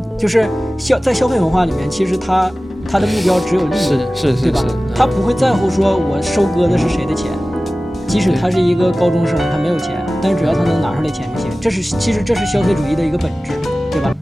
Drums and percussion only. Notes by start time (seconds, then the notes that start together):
0.43 open hi-hat
0.85 closed hi-hat
1.13 open hi-hat
1.28 open hi-hat
1.71 open hi-hat
2.13 closed hi-hat
2.42 open hi-hat
2.56 high tom
2.70 high tom
2.86 high tom
2.99 kick, ride
3.42 closed hi-hat
3.84 open hi-hat
4.26 open hi-hat
4.69 closed hi-hat
5.11 open hi-hat
5.55 open hi-hat
5.81 kick, ride
6.24 open hi-hat
6.40 open hi-hat
6.82 open hi-hat
7.23 open hi-hat
7.66 closed hi-hat
7.94 open hi-hat
8.08 open hi-hat
8.51 closed hi-hat
8.93 open hi-hat
9.36 open hi-hat
9.79 closed hi-hat
10.08 open hi-hat
10.23 open hi-hat
10.65 open hi-hat
11.08 closed hi-hat
11.21 snare
11.36 snare, open hi-hat
11.51 open hi-hat
11.94 open hi-hat
12.35 closed hi-hat
12.63 open hi-hat
12.78 open hi-hat
13.21 ride
13.49 snare
13.64 hi-hat pedal, ride
13.92 snare, ride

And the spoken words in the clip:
就是消在消费文化里面，其实它它的目标只有利益，是是是对吧？他不会在乎说我收割的是谁的钱，即使他是一个高中生，他没有钱，但是只要他能拿出来钱就行。这是其实这是消费主义的一个本质，对吧？